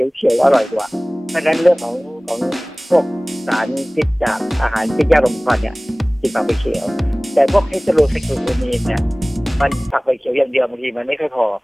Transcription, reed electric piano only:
X:1
M:4/4
L:1/16
Q:"Swing 16ths" 1/4=121
K:Ebdor
V:1 name="Reed electric piano"
z3 [G,B,DEF] z3 [G,B,DEF]8- [G,B,DEF]- | [G,B,DEF]3 [G,B,DEF] z3 [G,B,DEF]8- [G,B,DEF] | z3 [A,B,CEG] z3 [A,B,CEG]8- [A,B,CEG] | z3 [A,CDEF] z3 [A,CDEF]8- [A,CDEF] |
z3 [G,B,DEF] z3 [G,B,DEF]8- [G,B,DEF] |]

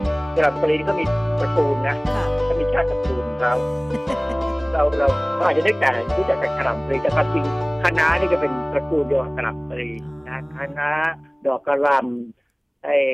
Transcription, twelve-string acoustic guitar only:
X:1
M:6/8
L:1/16
Q:3/8=60
K:Dmix
V:1 name="Twelve-string acoustic guitar"
[D,DFA]2 [D,DFA] [DFA]2 [DFA] [D,DFA]2 [D,DFA] [DFA]2 [DFA] | [G,B,DB]2 [G,B,DB] [B,DB]2 [B,DB] [G,B,DB]2 [G,B,DB] [B,DB]2 [B,DB] | [C,E,G,CEc]2 [G,CEc] [G,CEc]2 [G,CEc] [C,E,G,CEc]2 [G,CEc] [G,CEc]2 [G,CEc] | [D,DFA]2 [D,DFA] [DFA]2 [DFA] [D,DFA]2 [D,DFA] [DFA]2 [DFA] |
[D,DFA]12- | [D,DFA]12 |]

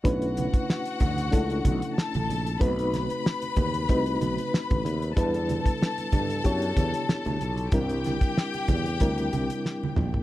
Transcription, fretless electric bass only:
X:1
M:4/4
L:1/16
Q:"Swing 16ths" 1/4=94
K:Bm
V:1 name="Fretless electric bass" clef=bass
B,,,3 z3 D,,2 C,,2 B,,, z2 A,,, ^A,,,2 | B,,,3 z3 ^D,,2 =C,,2 B,,, z2 A,,, D,,2 | E,,3 z3 G,,2 F,,2 E,, z2 D,, B,,,2 | =C,,3 z3 E,,2 D,,2 C,, z3 _B,,,2 |]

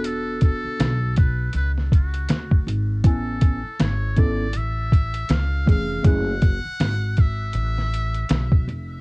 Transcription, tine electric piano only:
X:1
M:4/4
L:1/8
Q:"Swing 16ths" 1/4=80
K:A
V:1 name="Tine electric piano"
[B,DFA]2 z6 | [B,CEg] z2 [B,CEA] z3 [E,A,CG] | [A,CEG] z6 z |]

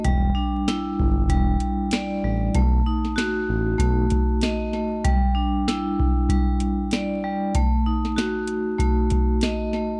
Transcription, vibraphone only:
X:1
M:4/4
L:1/8
Q:"Swing 16ths" 1/4=96
K:Em
V:1 name="Vibraphone"
G, D E2 G,2 d G, | A, ^D F2 A,2 ^d A, | G, D E2 G,2 d G, | A, ^D F2 A,2 ^d A, |]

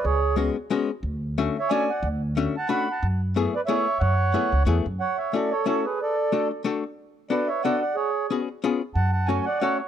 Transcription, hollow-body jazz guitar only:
X:1
M:3/4
L:1/8
Q:"Swing" 1/4=182
K:F#m
V:1 name="Hollow-body jazz guitar"
z2 [G,B,CF] z [G,B,CF] z | z2 [A,CDF] z [A,CDF] z | z2 [A,CDF] z [A,CDF] z | z2 [A,B,EG] z [A,B,EG] z |
z2 [A,B,EG] z [A,B,EG] z | z2 [A,CEF] z [A,CEF] z | z2 [A,DFA] z [A,DFA] z | z2 [B,DFA] z [B,DFA] z |
z2 [B,CFG] z [B,C^EG] z | z2 [A,CFA] z [A,CFA] z |]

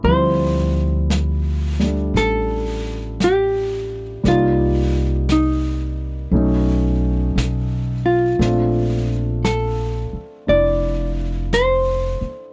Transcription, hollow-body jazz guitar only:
X:1
M:4/4
L:1/8
Q:"Swing" 1/4=58
K:Dm
V:1 name="Hollow-body jazz guitar"
c3 z A2 G2 | F2 _E4 z F- | F2 A2 d2 c2 |]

